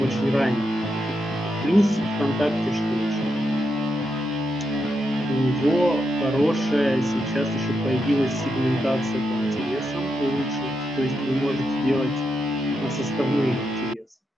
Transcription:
0.04 0.82 A2 loud
0.04 0.82 E3 loud
0.04 0.85 A3 medium
0.83 1.61 A2 medium
0.83 1.62 E3 medium
0.83 1.64 A3 medium
1.62 2.40 A2 medium
1.62 2.03 E3 medium
1.62 2.01 A3 medium
2.02 2.41 E3 medium
2.02 2.43 A3 medium
2.41 3.19 A2 medium
2.41 3.19 E3 medium
2.41 3.23 A3 medium
3.21 4.00 D3 medium
3.21 4.02 A3 loud
3.21 4.03 D4 medium
4.01 4.80 D3 medium
4.01 4.83 A3 medium
4.01 4.83 D4 medium
4.81 5.58 D3 medium
4.81 5.23 A3 medium
4.81 5.20 D4 loud
5.21 5.61 A3 medium
5.21 5.61 D4 medium
5.59 6.37 D3 medium
5.59 6.41 A3 medium
5.59 6.38 D4 medium
6.40 7.18 A2 medium
6.40 7.20 E3 medium
6.40 7.22 A3 loud
7.19 7.98 A2 medium
7.19 7.99 E3 medium
7.19 8.01 A3 medium
7.99 8.76 A2 medium
7.99 8.40 E3 medium
7.99 8.38 A3 loud
8.38 8.78 E3 medium
8.38 8.80 A3 medium
8.77 9.54 A2 medium
8.77 9.55 E3 medium
8.77 9.59 A3 medium
9.57 10.35 D3 medium
9.57 10.37 A3 medium
9.57 10.38 D4 loud
10.36 11.15 D3 medium
10.36 11.17 A3 medium
10.36 11.18 D4 medium
11.17 11.93 D3 medium
11.17 11.58 A3 loud
11.17 11.54 D4 loud
11.55 11.95 A3 medium
11.55 11.95 D4 medium
11.94 12.71 D3 medium
11.94 12.73 A3 medium
11.94 12.72 D4 medium
12.72 13.51 A2 medium
12.72 13.53 E3 medium
12.72 13.54 A3 loud
13.52 13.94 A2 medium
13.52 13.94 E3 medium
13.52 13.94 A3 medium

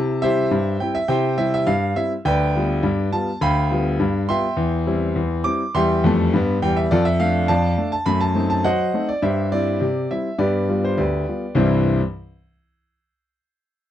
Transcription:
0.00 0.18 C3 loud
0.00 0.11 E4 medium
0.00 0.23 A5 loud
0.22 0.39 G3 medium
0.22 0.39 C4 medium
0.22 0.39 E4 medium
0.22 0.77 G4 medium
0.22 0.77 C5 medium
0.22 0.80 E5 loud
0.51 0.76 G2 medium
0.80 0.97 G3 medium
0.80 0.97 C4 medium
0.80 0.97 E4 medium
0.80 0.95 G5 loud
0.95 1.08 E5 loud
1.08 1.34 C3 medium
1.08 1.26 E4 medium
1.08 1.37 C5 medium
1.08 1.36 E5 medium
1.08 1.38 G5 loud
1.38 1.54 G3 medium
1.38 1.55 C4 medium
1.38 1.54 E4 medium
1.38 1.52 E5 loud
1.54 1.68 E5 loud
1.67 1.92 G2 medium
1.67 1.96 F5 loud
1.96 2.12 G3 soft
1.96 2.12 C4 soft
1.96 2.13 E4 medium
1.96 2.11 E5 loud
2.25 2.50 D2 loud
2.25 3.09 B4 medium
2.25 3.09 D5 medium
2.25 3.13 G5 loud
2.56 2.71 G3 medium
2.56 2.72 B3 medium
2.56 2.72 F4 medium
2.83 3.08 G2 loud
3.12 3.29 G3 medium
3.12 3.29 B3 medium
3.12 3.29 F4 medium
3.12 3.42 A5 loud
3.41 3.66 D2 loud
3.41 4.25 F5 medium
3.41 4.25 G5 loud
3.41 4.29 B5 loud
3.71 3.87 G3 medium
3.71 3.87 B3 medium
3.71 3.87 F4 medium
4.00 4.24 G2 medium
4.29 4.45 G3 medium
4.29 4.45 B3 medium
4.29 4.45 F4 medium
4.29 5.42 E5 loud
4.29 5.42 G5 medium
4.29 5.45 C6 loud
4.57 4.82 E2 loud
4.86 5.03 G3 medium
4.86 5.03 C4 medium
4.86 5.03 E4 medium
5.16 5.41 E2 medium
5.44 5.61 G3 medium
5.44 5.61 C4 medium
5.44 5.61 E4 medium
5.44 5.74 D6 loud
5.75 5.98 E2 loud
5.75 5.99 G3 loud
5.75 6.58 E5 loud
5.75 6.58 G5 loud
5.75 6.62 C6 loud
6.04 6.27 F2 loud
6.04 6.28 A3 loud
6.34 6.56 G2 loud
6.34 6.58 B3 loud
6.62 6.85 E2 medium
6.62 6.86 G3 medium
6.62 6.77 G5 loud
6.77 6.91 E5 loud
6.91 7.16 F2 loud
6.91 7.05 F4 medium
6.91 7.05 A4 medium
6.91 7.05 D5 loud
7.05 7.20 E5 loud
7.20 7.36 A3 medium
7.20 7.36 D4 medium
7.20 7.48 F5 loud
7.48 7.74 F2 loud
7.48 7.90 D5 medium
7.48 7.90 F5 medium
7.48 7.91 A5 loud
7.78 7.94 A3 medium
7.78 7.94 D4 medium
7.92 8.07 A5 loud
8.06 8.31 F#2 loud
8.06 8.24 A3 medium
8.06 8.21 B5 loud
8.21 8.48 A5 loud
8.35 8.52 A3 medium
8.35 8.52 C4 medium
8.35 8.52 D#4 medium
8.50 8.65 A5 loud
8.64 8.89 F#3 medium
8.64 9.06 C5 medium
8.64 9.06 D#5 medium
8.64 9.08 F#5 loud
8.94 9.10 A3 medium
8.94 9.11 C4 medium
8.94 9.11 D#4 medium
9.09 9.23 D5 loud
9.22 9.47 G2 medium
9.22 9.51 G4 medium
9.22 9.51 C5 medium
9.22 9.52 E5 medium
9.52 9.68 G3 medium
9.52 9.69 C4 medium
9.52 9.69 E4 medium
9.52 10.10 D5 loud
9.81 10.06 C3 medium
10.11 10.27 G3 soft
10.11 10.27 C4 soft
10.11 10.27 E4 medium
10.11 10.40 E5 medium
10.38 10.64 G2 medium
10.38 10.56 B3 medium
10.38 10.80 G4 medium
10.38 10.80 B4 medium
10.38 10.83 D5 loud
10.69 10.85 G3 medium
10.69 10.85 B3 medium
10.69 10.85 F4 medium
10.84 10.99 C5 medium
10.97 11.23 D2 medium
10.97 11.53 G4 medium
10.97 11.53 B4 medium
10.97 11.57 D5 medium
11.28 11.44 G3 soft
11.28 11.44 B3 soft
11.28 11.44 F4 medium
11.55 11.88 C2 loud
11.55 11.89 G2 medium
11.55 11.89 E3 medium
11.55 11.89 G3 medium
11.55 11.89 C4 medium
11.55 11.89 E4 medium
11.55 11.89 C5 medium

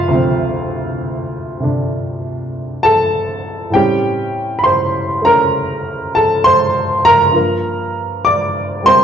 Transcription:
0.00 0.11 D4 medium
0.00 3.74 E4 medium
0.00 3.73 F4 medium
0.00 3.74 G4 medium
0.00 3.73 E5 medium
0.00 3.74 F5 medium
0.00 3.74 G5 medium
0.08 3.71 D2 medium
0.08 1.59 C3 soft
0.08 3.72 F3 medium
0.13 3.72 C4 medium
1.60 3.71 C3 soft
1.60 3.72 D3 soft
1.60 3.73 D4 soft
2.83 3.69 A4 medium
2.83 3.69 A5 medium
3.70 7.32 A2 medium
3.70 7.33 G3 soft
3.70 7.34 C4 soft
3.70 4.54 G5 medium
3.75 5.23 C#4 medium
3.75 4.55 G4 medium
4.59 4.63 B5 medium
4.64 5.20 C5 medium
4.64 5.25 C6 medium
5.22 7.33 A3 soft
5.22 7.34 C#4 soft
5.22 6.10 A#5 medium
5.26 6.11 A#4 medium
6.15 6.43 A4 medium
6.15 6.45 A5 medium
6.44 7.01 C5 medium
6.44 7.00 C6 loud
7.05 8.21 A#4 medium
7.05 8.20 A#5 loud
7.31 9.03 G2 medium
7.31 9.03 F3 soft
7.36 8.83 A#3 medium
8.25 8.82 D5 medium
8.25 8.81 D6 medium
8.83 9.03 G3 soft
8.83 9.03 A#3 soft
8.83 9.03 C4 soft
8.83 9.03 C6 loud
8.87 9.03 C5 medium

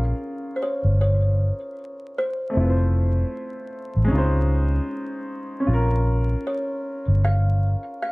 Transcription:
0.00 0.11 A#1 medium
0.00 2.49 C#4 medium
0.00 2.52 F4 medium
0.00 2.55 A#4 medium
0.00 0.59 F5 loud
0.56 0.61 C5 medium
0.62 0.80 C#5 medium
0.84 1.51 G1 medium
1.01 2.21 C#5 medium
2.18 5.25 C5 medium
2.50 4.06 A3 medium
2.50 4.07 C4 medium
2.57 3.23 F1 medium
2.57 4.09 E4 medium
2.57 4.11 F4 medium
2.63 2.67 B4 medium
2.70 4.16 C5 medium
3.96 4.10 A1 medium
4.04 5.61 G#3 medium
4.04 5.58 C#4 medium
4.11 4.79 C#2 loud
4.11 5.64 D#4 medium
4.11 5.65 F4 medium
4.18 5.68 C5 medium
5.60 8.11 C#4 medium
5.67 6.34 A#1 loud
5.67 8.11 F4 medium
5.73 8.11 A#4 medium
6.47 7.26 C#5 medium
7.08 7.74 G1 medium
7.24 8.01 F5 medium
8.02 8.11 F5 medium

